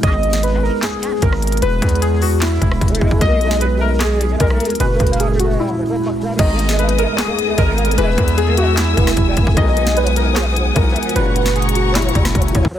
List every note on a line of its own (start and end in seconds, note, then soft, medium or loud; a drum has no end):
0.01 0.70 G#1 loud
0.01 1.58 G#3 medium
0.01 1.59 B3 medium
0.01 1.60 D#4 medium
0.01 0.41 D#5 loud
0.01 kick loud
0.01 closed hi-hat medium
0.06 1.61 G#4 medium
0.23 closed hi-hat soft
0.33 snare medium
0.33 closed hi-hat medium
0.43 0.62 B4 medium
0.43 closed hi-hat medium
0.63 0.82 A#4 medium
0.83 1.20 G#4 medium
0.83 snare loud
0.83 clap medium
0.83 closed hi-hat medium
1.03 closed hi-hat medium
1.22 1.61 G#1 loud
1.22 1.60 A#4 medium
1.22 kick medium
1.22 closed hi-hat medium
1.33 cross-stick medium
1.42 closed hi-hat medium
1.47 closed hi-hat medium
1.52 closed hi-hat medium
1.57 3.17 G#3 medium
1.57 closed hi-hat medium
1.62 1.81 E1 loud
1.62 3.18 B3 medium
1.62 3.19 E4 medium
1.62 3.19 G#4 medium
1.62 2.00 B4 loud
1.62 closed hi-hat medium
1.82 2.58 E2 loud
1.82 kick medium
1.82 closed hi-hat medium
1.89 closed hi-hat medium
1.95 closed hi-hat soft
2.02 2.20 G#4 medium
2.02 closed hi-hat medium
2.22 2.40 F#4 medium
2.22 open hi-hat medium
2.41 3.17 E4 medium
2.41 snare loud
2.41 clap loud
2.41 closed hi-hat medium
2.62 2.81 E1 loud
2.62 kick medium
2.62 closed hi-hat medium
2.72 cross-stick loud
2.81 3.00 E1 loud
2.81 kick medium
2.81 closed hi-hat soft
2.88 closed hi-hat medium
2.95 closed hi-hat medium
3.01 3.11 E1 loud
3.01 kick medium
3.11 3.21 E1 loud
3.11 kick medium
3.19 4.36 B1 loud
3.19 4.76 G#3 medium
3.19 4.77 B3 medium
3.19 4.77 D#4 medium
3.19 3.59 D#5 loud
3.19 kick loud
3.19 closed hi-hat medium
3.24 4.78 F#4 medium
3.41 closed hi-hat soft
3.51 snare medium
3.51 closed hi-hat medium
3.61 3.80 B4 medium
3.61 closed hi-hat medium
3.81 3.99 A#4 medium
4.01 4.38 G#4 medium
4.01 snare loud
4.01 clap loud
4.01 closed hi-hat medium
4.21 closed hi-hat medium
4.40 4.59 B1 loud
4.40 4.78 A#4 medium
4.40 kick medium
4.40 closed hi-hat medium
4.50 cross-stick medium
4.60 closed hi-hat medium
4.65 closed hi-hat medium
4.70 closed hi-hat medium
4.75 6.35 G#3 medium
4.75 closed hi-hat medium
4.79 4.99 F#1 loud
4.79 6.36 A#2 medium
4.79 6.36 C#4 medium
4.79 6.37 F#4 medium
4.79 5.17 B4 loud
4.79 closed hi-hat medium
5.00 5.57 F#1 loud
5.00 kick medium
5.00 closed hi-hat medium
5.07 closed hi-hat medium
5.13 closed hi-hat medium
5.20 5.38 G#4 medium
5.20 closed hi-hat medium
5.40 5.58 F#4 medium
5.40 closed hi-hat medium
5.59 6.35 E4 medium
6.37 7.06 G#1 loud
6.37 6.67 G#2 loud
6.37 6.67 B2 loud
6.37 6.67 D#3 loud
6.37 7.94 G#3 medium
6.37 7.94 B3 medium
6.37 11.12 B3 medium
6.37 7.95 D#4 medium
6.37 7.96 D#5 medium
6.37 6.76 D#5 loud
6.37 12.68 G#5 medium
6.37 7.96 D#6 medium
6.37 kick loud
6.37 closed hi-hat medium
6.37 crash loud
6.42 7.96 G#4 medium
6.59 closed hi-hat medium
6.69 snare medium
6.79 6.97 B4 medium
6.79 closed hi-hat medium
6.89 closed hi-hat medium
6.99 7.17 A#4 medium
6.99 closed hi-hat medium
7.18 7.56 G#4 medium
7.18 snare loud
7.18 clap loud
7.18 closed hi-hat medium
7.39 closed hi-hat medium
7.58 7.96 G#1 loud
7.58 7.96 A#4 medium
7.58 kick medium
7.58 closed hi-hat medium
7.78 closed hi-hat soft
7.78 open hi-hat medium
7.85 closed hi-hat medium
7.91 closed hi-hat medium
7.96 8.17 E1 loud
7.96 8.26 G#2 loud
7.96 8.26 B2 medium
7.96 8.26 E3 loud
7.96 9.53 G#3 medium
7.96 9.53 B3 medium
7.96 9.54 E4 medium
7.96 8.35 B4 loud
7.96 9.55 E5 medium
7.96 9.55 E6 loud
7.96 closed hi-hat medium
8.01 9.55 G#4 medium
8.18 8.94 E2 loud
8.18 kick medium
8.18 closed hi-hat medium
8.28 closed hi-hat medium
8.37 8.56 G#4 medium
8.37 closed hi-hat medium
8.57 8.76 F#4 medium
8.57 closed hi-hat medium
8.77 9.53 E4 medium
8.77 snare loud
8.77 clap loud
8.77 closed hi-hat medium
8.97 9.16 E1 loud
8.97 kick medium
8.97 closed hi-hat medium
9.07 cross-stick loud
9.07 snare medium
9.17 9.36 E1 loud
9.17 kick medium
9.17 closed hi-hat medium
9.37 9.46 E1 loud
9.37 kick medium
9.37 closed hi-hat medium
9.47 9.57 E1 loud
9.47 kick loud
9.54 10.72 B1 loud
9.54 9.85 G#2 loud
9.54 9.85 B2 medium
9.54 9.85 D#3 loud
9.54 11.11 G#3 medium
9.54 11.12 B3 medium
9.54 11.13 D#4 medium
9.54 9.94 D#5 loud
9.54 12.68 F#5 medium
9.54 11.14 D#6 loud
9.54 kick loud
9.54 closed hi-hat medium
9.60 11.14 F#4 medium
9.77 closed hi-hat medium
9.87 snare medium
9.97 10.15 B4 medium
9.97 closed hi-hat medium
10.07 closed hi-hat medium
10.16 10.35 A#4 medium
10.16 closed hi-hat medium
10.36 10.74 G#4 medium
10.36 snare loud
10.36 clap loud
10.36 closed hi-hat medium
10.56 closed hi-hat medium
10.76 10.95 B1 loud
10.76 11.14 A#4 medium
10.76 kick medium
10.76 closed hi-hat medium
10.96 closed hi-hat soft
10.96 open hi-hat medium
11.03 closed hi-hat medium
11.09 closed hi-hat medium
11.13 12.11 F#1 loud
11.13 11.44 G#2 medium
11.13 12.68 A#2 medium
11.13 11.44 A#2 loud
11.13 11.44 C#3 loud
11.13 12.68 G#3 medium
11.13 12.68 C#4 medium
11.13 11.53 B4 loud
11.13 12.68 A#5 medium
11.13 12.68 C#6 medium
11.13 closed hi-hat medium
11.19 12.68 F#4 medium
11.36 closed hi-hat medium
11.46 snare medium
11.56 11.74 G#4 medium
11.56 closed hi-hat soft
11.62 closed hi-hat medium
11.69 closed hi-hat medium
11.75 11.94 F#4 medium
11.75 closed hi-hat medium
11.95 12.68 E4 medium
11.95 snare loud
11.95 clap loud
11.95 closed hi-hat medium
12.02 closed hi-hat medium
12.09 closed hi-hat medium
12.15 12.34 F#1 loud
12.15 kick medium
12.15 closed hi-hat medium
12.25 cross-stick loud
12.25 snare medium
12.25 closed hi-hat soft
12.35 12.54 F#1 loud
12.35 kick medium
12.35 closed hi-hat medium
12.42 closed hi-hat medium
12.48 closed hi-hat medium
12.55 12.64 F#1 loud
12.55 kick medium
12.55 closed hi-hat medium
12.65 12.68 F#1 loud
12.65 kick loud